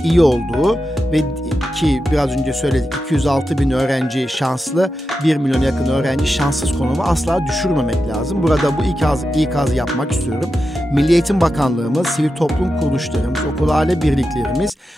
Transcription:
Already playing: D#4 A#4 D#5 F#5
0.10 D#2, kick, closed hi-hat
0.32 G#1 G#5, closed hi-hat
0.53 G#1 D#5, cross-stick
0.64 closed hi-hat
0.75 B4
0.86 A#1
0.97 B1, kick, closed hi-hat
1.18 D#4, closed hi-hat
1.51 G#1, kick, closed hi-hat
1.62 G#5, clap
1.73 closed hi-hat
1.84 G#1, kick
2.06 B1 F#5, kick, closed hi-hat
2.27 D#5
2.38 closed hi-hat
2.49 B4
2.71 B1, kick, closed hi-hat
2.92 D#4, clap, closed hi-hat
3.14 F#2, kick
3.25 closed hi-hat
3.36 F#5
3.47 closed hi-hat
3.58 B1, kick, closed hi-hat
3.80 F5, closed hi-hat
4.01 C#5, cross-stick
4.12 closed hi-hat
4.23 A#4
4.34 cross-stick
4.45 closed hi-hat
4.66 C#4, closed hi-hat
4.99 closed hi-hat
5.10 F5, clap
5.21 closed hi-hat
5.53 D#2 D#3 F#3 A#3 F#4 A#4 F#5, kick, closed hi-hat, crash
5.75 D#5
5.86 closed hi-hat
5.97 D#3 A#4
6.08 D#2
6.18 C#2 D#3 F#3 A#3 F#4 A#4, kick, closed hi-hat
6.40 D#4, clap, closed hi-hat
6.62 D#2 D#3 F#3 A#3 F#4 A#4, kick
6.73 closed hi-hat
6.83 F#5
6.95 F2, closed hi-hat
7.06 D#2, kick, closed hi-hat
7.27 G#1 G#5, closed hi-hat
7.49 G#1 D#5, cross-stick
7.60 closed hi-hat
7.71 B4
7.82 A#1
7.92 B1 D#3 G#3 B3 G#4 B4, kick, closed hi-hat
8.14 D#4, closed hi-hat
8.35 D#3 G#3 B3 G#4 B4
8.47 G#1, kick, closed hi-hat
8.58 D#5 G#5, clap
8.69 closed hi-hat
8.80 G#1, kick
9.01 B1 D#3 F#3 B3 F#4 B4 F#5, kick, closed hi-hat
9.23 D#5
9.34 closed hi-hat
9.45 B4
9.66 B1 D#3 F#3 B3 F#4 B4, kick, closed hi-hat
9.88 D#4, clap, closed hi-hat
10.09 F#2 D#3 F#3 B3 F#4 B4, kick
10.21 closed hi-hat
10.32 F#5
10.43 closed hi-hat
10.53 B1, kick, closed hi-hat
10.75 A#1 F5, closed hi-hat
10.97 A#1 C#5, cross-stick
11.07 closed hi-hat
11.19 A#4
11.30 cross-stick
11.40 A#1 C#3 F3 A#3 F4 A#4, kick, closed hi-hat
11.62 C#4, closed hi-hat
11.83 C#3 F3 A#3 F4 A#4
11.95 closed hi-hat
12.06 F5, clap
12.17 closed hi-hat
12.49 D#2 D#3 F#3 A#3 F#4 A#4 F#5, kick, closed hi-hat
12.71 D#5
12.81 closed hi-hat
12.93 D#3 A#4
13.04 D#2
13.14 C#2 D#3 F#3 A#3 F#4 A#4, kick, closed hi-hat
13.36 D#4, clap, closed hi-hat
13.57 D#2 D#3 F#3 A#3 F#4 A#4, kick
13.69 closed hi-hat
13.79 F#5
13.90 F2, closed hi-hat
14.01 D#2, kick, closed hi-hat
14.23 G#1 G#5, closed hi-hat
14.45 G#1 D#5, cross-stick
14.55 closed hi-hat
14.67 B4

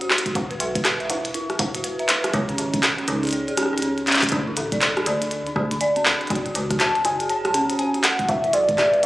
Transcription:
Already playing: F#1
0.01 F#4, closed hi-hat
0.11 cross-stick, clap
0.18 closed hi-hat
0.26 F#4, kick, closed hi-hat
0.35 E1 F#4, kick, closed hi-hat
0.51 B4, closed hi-hat
0.60 B1 E5, closed hi-hat
0.75 B4, kick, closed hi-hat
0.85 E4, cross-stick, clap, closed hi-hat
1.00 E5, closed hi-hat
1.10 E1 E4, closed hi-hat
1.25 closed hi-hat
1.34 E4, closed hi-hat
1.50 cross-stick, closed hi-hat
1.59 E1 E4, kick, closed hi-hat
1.75 F#4, closed hi-hat
1.84 B4, closed hi-hat
1.99 E5, closed hi-hat
2.09 B4, clap, closed hi-hat
2.24 E4, cross-stick, closed hi-hat
2.34 C#2 C#5, kick, closed hi-hat
2.49 C#4, closed hi-hat
2.58 G#1, closed hi-hat
2.74 C#4, kick, closed hi-hat
2.83 cross-stick, clap, closed hi-hat
2.98 C#4, closed hi-hat
3.08 C#2 D#4, closed hi-hat
3.23 G#4, closed hi-hat
3.25 closed hi-hat
3.27 closed hi-hat
3.29 closed hi-hat
3.31 closed hi-hat
3.33 C#5, closed hi-hat
3.48 G#1 G#4, closed hi-hat
3.57 C#4, cross-stick, closed hi-hat
3.63 cross-stick
3.66 cross-stick
3.73 C#2 C#5, cross-stick
3.78 cross-stick, closed hi-hat
3.82 C#4, closed hi-hat
3.98 closed hi-hat
4.07 C#4, clap, closed hi-hat
4.10 clap, closed hi-hat
4.13 clap, closed hi-hat
4.16 clap
4.19 kick, cross-stick, clap, closed hi-hat
4.24 closed hi-hat
4.29 closed hi-hat
4.32 D2 D4, kick, closed hi-hat
4.47 E4
4.57 A1 A4, closed hi-hat
4.72 D5, kick, closed hi-hat
4.82 A4, clap, closed hi-hat
4.97 D4, cross-stick, closed hi-hat
5.06 D2 D5, closed hi-hat
5.22 D4, closed hi-hat
5.31 closed hi-hat
5.47 D4, closed hi-hat
5.56 D2, kick, cross-stick
5.71 D4, closed hi-hat
5.81 D5, closed hi-hat
5.96 C4, closed hi-hat
6.06 C2 D4, clap
6.21 D5, closed hi-hat
6.27 F#1 F#4, kick, closed hi-hat
6.30 closed hi-hat
6.35 closed hi-hat
6.46 F#4, closed hi-hat
6.55 C#2 F#4, closed hi-hat
6.70 kick, cross-stick, closed hi-hat
6.80 F#4 A5, clap, closed hi-hat
6.95 closed hi-hat
7.05 F#1 F#4 G#5, closed hi-hat
7.20 G#4, closed hi-hat
7.29 C#5 A5, closed hi-hat
7.45 C#2 F#5, cross-stick, closed hi-hat
7.54 C#4, closed hi-hat
7.70 F#1 F#4, closed hi-hat
7.79 F#4 G#5, closed hi-hat
7.94 F#4, closed hi-hat
8.04 F#5, cross-stick, clap, closed hi-hat
8.19 F#4, kick, closed hi-hat
8.29 E1 E5, kick, closed hi-hat
8.44 E4, closed hi-hat
8.53 B1 F#4 D5, closed hi-hat
8.69 B4, kick, closed hi-hat
8.71 kick
8.73 kick
8.74 kick
8.76 E5, kick, cross-stick, clap, closed hi-hat
8.94 B4, closed hi-hat

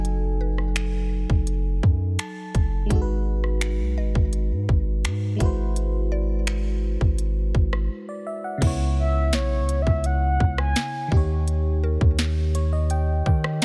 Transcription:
Already playing: F#1 F#3 D#4 A4 G#5
0.05 closed hi-hat
0.41 B4
0.58 cross-stick
0.76 finger snap, closed hi-hat
1.30 F#1, kick
1.47 closed hi-hat
1.83 F#2, kick
2.19 A5, finger snap, closed hi-hat
2.55 F#1, kick, closed hi-hat
2.86 G#3 D#4
2.90 G#1 F#4, kick, closed hi-hat
2.95 A4
3.02 B4
3.44 cross-stick
3.61 finger snap, closed hi-hat
3.80 B1
3.98 G#1 D#5
4.15 G#1, kick
4.33 closed hi-hat
4.52 G#2
4.69 G#1, kick
5.05 G#2, finger snap, closed hi-hat
5.36 G#3 E4, kick, closed hi-hat
5.41 G#1 F#4 B4
5.45 C5
5.76 closed hi-hat
6.12 D5
6.47 finger snap, closed hi-hat
7.01 G#1, kick
7.18 closed hi-hat
7.55 G#1, kick
7.73 cross-stick
8.09 D5
8.27 E5
8.44 F#5
8.58 C#3 B3
8.62 C#2 E4, kick, closed hi-hat, crash
8.67 C#5
8.99 E5
9.33 B1 C#5, snare, closed hi-hat
9.61 C#2
9.69 closed hi-hat
9.82 E5
9.87 C#2, kick
10.04 F#5, closed hi-hat
10.40 C#2, kick
10.58 G#5, cross-stick
10.76 snare, closed hi-hat
11.08 D#3 D#4, kick
11.12 D#2 G4
11.17 C#5
11.48 closed hi-hat
11.84 A#4
12.01 D#2, kick
12.19 snare, closed hi-hat
12.55 C#5, closed hi-hat
12.73 D#5
12.90 G5, closed hi-hat
13.26 D#3 G4 G5, kick
13.44 cross-stick

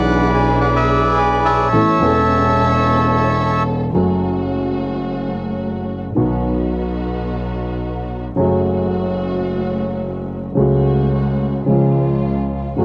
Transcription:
Already playing: B1 B2 E3 B3 D4 E4 G#4 B4 D5 F#5
0.34 G#5
0.60 B4 D5 F#5
0.75 G#4 B4 E5
1.18 G#5
1.32 B5
1.45 C#5 E5 A5
1.72 A1 A2 E3 B3 C#4 A4
1.99 E1 E2 E3 B3 C#4 A4
2.04 A4
3.93 F#1 F#2 F#3 A3 C#4 F#4
3.97 A4
6.15 B1 B2 D#3 F#3 B3 D#4 F#4
8.36 F#1 F#2 C#3 F#3 A3 C#4 F#4
8.40 F#4
10.55 C#2 C#3 F#3 A3 C#4 F#4
10.59 F#4
11.65 C#2 C#3 F3 G#3 C#4 F4
11.70 F4
12.76 F#1 F#2 C#3 F#3 A3 C#4 F#4
12.80 F#4

